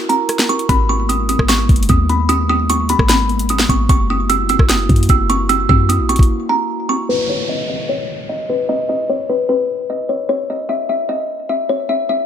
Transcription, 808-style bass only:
0.69 1.37 G#1 loud
1.39 1.68 G#1 loud
1.69 1.89 F#1 loud
1.89 2.95 D#2 loud
2.99 3.66 G#1 loud
3.69 3.89 G#1 loud
3.89 4.57 F#1 loud
4.59 4.88 F#1 loud
4.89 5.09 F#2 loud
5.09 5.67 F#1 loud
5.69 6.01 F#2 loud
5.99 6.18 A#1 loud
6.19 6.29 F#1 loud

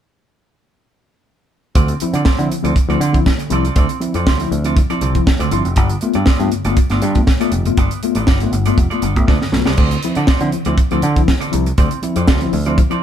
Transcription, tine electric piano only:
1.76 1.89 D3 medium
1.90 1.94 C4 soft
1.90 1.94 E4 soft
2.02 2.15 F3 medium
2.02 2.15 C4 medium
2.02 2.15 E4 medium
2.39 2.52 F3 medium
2.39 2.52 C4 medium
2.39 2.52 E4 medium
2.50 2.64 D3 soft
2.63 2.76 F3 medium
2.63 2.76 C4 medium
2.63 2.76 E4 medium
2.88 3.01 F3 medium
2.88 3.01 C4 soft
2.88 3.01 E4 medium
3.00 3.14 D3 medium
3.13 3.26 F3 medium
3.13 3.24 C4 medium
3.13 3.23 E4 medium
3.25 3.31 C4 soft
3.25 3.31 E4 soft
3.39 3.51 D3 medium
3.50 3.64 F3 medium
3.50 3.64 C4 medium
3.50 3.64 E4 medium
3.75 3.90 D3 medium
3.89 3.94 C4 soft
3.89 3.94 E4 soft
4.00 4.15 F3 medium
4.00 4.15 C4 medium
4.00 4.15 E4 medium
4.39 4.52 F3 medium
4.39 4.52 C4 medium
4.39 4.52 E4 medium
4.51 4.65 D3 medium
4.64 4.77 F3 medium
4.64 4.77 C4 medium
4.64 4.77 E4 medium
4.90 5.02 F3 medium
4.90 5.02 C4 medium
4.90 5.03 E4 medium
5.02 5.16 D3 soft
5.15 5.28 F3 medium
5.15 5.26 C4 medium
5.15 5.25 E4 medium
5.26 5.32 C4 soft
5.26 5.32 E4 soft
5.40 5.52 D3 medium
5.51 5.66 F3 medium
5.51 5.66 C4 medium
5.51 5.66 E4 medium
5.77 5.91 G2 medium
5.77 5.91 D3 medium
5.91 5.95 B3 soft
5.91 5.95 F4 soft
6.02 6.16 A3 medium
6.02 6.16 B3 medium
6.02 6.16 F4 medium
6.40 6.53 A3 medium
6.40 6.53 B3 medium
6.40 6.53 F4 medium
6.53 6.67 G2 soft
6.53 6.67 D3 soft
6.65 6.78 A3 medium
6.65 6.78 B3 medium
6.65 6.78 F4 medium
6.90 7.03 A3 medium
6.90 7.03 B3 medium
6.90 7.03 F4 medium
7.02 7.17 G2 soft
7.02 7.16 D3 medium
7.15 7.28 A3 medium
7.15 7.28 B3 medium
7.15 7.28 F4 medium
7.40 7.53 A3 medium
7.40 7.53 B3 medium
7.40 7.53 F4 medium
7.53 7.67 G2 soft
7.53 7.67 D3 soft
7.66 7.79 A3 medium
7.66 7.79 B3 medium
7.66 7.79 F4 medium
7.78 7.92 G2 medium
7.78 7.92 D3 soft
7.92 7.96 B3 soft
7.92 7.96 F4 soft
8.03 8.17 A3 medium
8.03 8.17 B3 medium
8.03 8.17 F4 medium
8.43 8.54 A3 medium
8.43 8.54 B3 medium
8.43 8.54 F4 medium
8.54 8.67 G2 soft
8.54 8.67 D3 medium
8.67 8.79 A3 medium
8.67 8.79 B3 medium
8.67 8.79 F4 medium
8.92 9.04 A3 medium
8.92 9.04 B3 soft
8.92 9.04 F4 medium
9.04 9.17 G2 medium
9.04 9.17 D3 medium
9.16 9.29 A3 medium
9.16 9.28 B3 medium
9.16 9.29 F4 medium
9.29 9.34 B3 soft
9.29 9.34 F4 soft
9.43 9.54 G2 soft
9.43 9.54 D3 medium
9.54 9.67 A3 medium
9.54 9.67 B3 medium
9.54 9.67 F4 medium
9.80 9.93 D3 medium
9.93 9.97 C4 soft
9.93 9.97 E4 soft
10.04 10.18 F3 medium
10.04 10.18 C4 medium
10.04 10.18 E4 medium
10.41 10.54 F3 medium
10.41 10.54 C4 medium
10.41 10.54 E4 medium
10.53 10.67 D3 medium
10.66 10.78 F3 medium
10.66 10.79 C4 medium
10.66 10.79 E4 medium
10.91 11.03 F3 medium
10.91 11.04 C4 medium
10.91 11.04 E4 medium
11.04 11.17 D3 medium
11.16 11.29 F3 medium
11.16 11.28 C4 medium
11.16 11.27 E4 medium
11.29 11.34 C4 soft
11.29 11.34 E4 soft
11.41 11.53 D3 medium
11.52 11.66 F3 medium
11.52 11.66 C4 medium
11.52 11.66 E4 medium
11.77 11.91 D3 medium
11.90 11.95 C4 soft
11.90 11.96 E4 soft
12.02 12.16 F3 medium
12.02 12.17 C4 medium
12.02 12.17 E4 medium
12.41 12.54 F3 medium
12.41 12.54 C4 medium
12.41 12.54 E4 medium
12.53 12.67 D3 medium
12.66 12.78 F3 medium
12.66 12.79 C4 medium
12.66 12.79 E4 medium
12.90 13.02 F3 medium
12.90 13.02 C4 medium
12.90 13.02 E4 medium

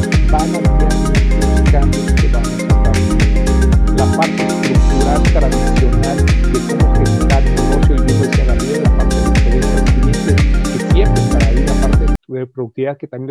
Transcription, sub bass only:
0.28 0.37 A#1 medium
0.65 1.01 F1 loud
1.05 1.14 F1 medium
1.42 1.78 C2 medium
1.82 1.91 F2 medium
2.08 2.17 C2 medium
2.85 3.05 F2 loud
3.10 3.19 F1 loud
3.47 3.83 C2 medium
3.98 4.10 F2 medium
4.75 5.11 G#1 loud
5.16 5.24 G#1 loud
5.52 5.88 D#1 medium
5.92 6.01 G#2 medium
6.18 6.27 D#2 medium
6.95 7.16 G#2 loud
7.21 7.30 G#1 loud
7.57 7.94 D#1 medium
8.08 8.21 G#2 medium
8.49 8.58 C2 medium
8.85 9.22 A#1 loud
9.26 9.35 A#1 loud
9.62 9.99 F1 medium
10.03 10.12 A#2 medium
10.28 10.37 F2 medium
11.05 11.26 A#2 loud
11.31 11.40 A#1 loud
11.67 12.04 F1 medium

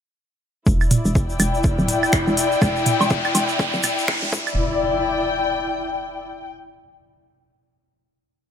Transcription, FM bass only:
0.67 0.97 E1 loud
1.05 1.34 E1 medium
1.40 1.70 E1 medium
1.79 2.07 D1 loud
2.27 2.56 E1 medium
2.62 2.92 E1 loud
3.01 3.29 E1 medium
3.35 3.65 E1 medium
3.74 4.02 D1 loud
4.23 4.32 E1 medium
4.32 4.55 E1 medium

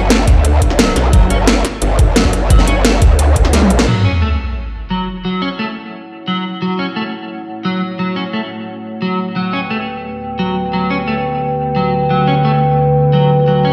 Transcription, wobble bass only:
0.00 0.26 G1 loud
0.28 0.60 D2 loud
0.62 0.95 G1 medium
0.96 1.12 B1 loud
1.13 1.29 G1 loud
1.30 1.63 G1 loud
1.82 2.66 G1 medium
2.68 3.00 G1 loud
3.02 3.86 D2 medium

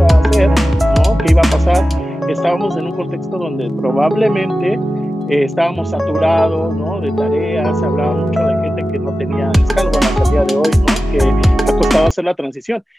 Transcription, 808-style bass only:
0.10 0.80 C#2 loud
0.81 0.95 G#1 loud
1.05 1.19 G#1 medium
1.28 1.98 C#2 medium
9.55 10.24 E1 loud
10.26 10.40 B1 loud
10.73 11.19 E1 loud
11.20 11.42 G#1 medium
11.44 12.11 E1 loud

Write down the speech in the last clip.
a hacer, ¿no? ¿Qué iba a pasar? Estábamos en un contexto donde probablemente eh, estábamos saturados, ¿no? De tareas, se hablaba mucho de gente que no tenía descanso, bueno, hasta el día de hoy, ¿no? Que ha costado hacer la transición,